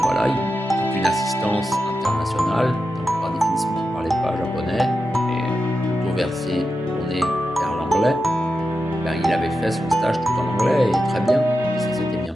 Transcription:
0.03 C3 G3 E4 A5
0.37 G3
0.70 E4 G5
1.05 G3 A5
1.72 G4 B5
2.05 A2 A3 C6
2.39 E3 C6
2.73 C4
3.07 E3 B5
3.41 A5
3.76 E4
4.11 B2 E3 G3 G5
4.45 G3
4.80 B3 G5
5.14 B2 F#3 D#4 B5
5.49 F#3
5.84 D#4
6.19 D2 A2 D3
6.52 A3
6.87 F#4
7.22 A3 D6
7.56 B5
7.91 A4 A5
8.25 E2 B2 E3 G3 B5
8.59 B3
8.92 G4
9.24 B3 G5
9.91 B4 A5
10.26 B2 E3 G3 B5
10.59 G3 B5
10.94 G4 G5
11.28 B2 A3 D#4 D#5
11.64 F#3
11.98 D#4

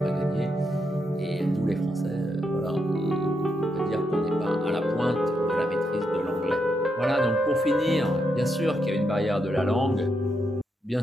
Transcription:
Already playing: C#3 D3 F#3 F#4 A4 D5 E5 F#5
1.39 D3 F#3 C#4
2.43 G4
2.76 D3 F#3 C#4 F#4
2.95 E4
3.11 F#4
3.45 G4
3.63 A4
3.79 F#4
4.12 E3 G#3 D4 G#4
4.31 A4
4.46 B4
4.82 C5
5.00 B4
5.16 G#4
5.50 B4
6.02 A4
6.51 B4
6.85 C5
7.03 D5
7.19 C5
7.71 B4
7.86 D3 F#3 C4
9.57 G2 B3 F#4 G4

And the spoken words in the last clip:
pas gagné. Et nous, les Français, euh, voilà, on, peut dire qu'on n'est pas à la pointe de la maîtrise de l'anglais. Voilà, donc pour finir, bien sûr qu'il y a une barrière de la langue. Bien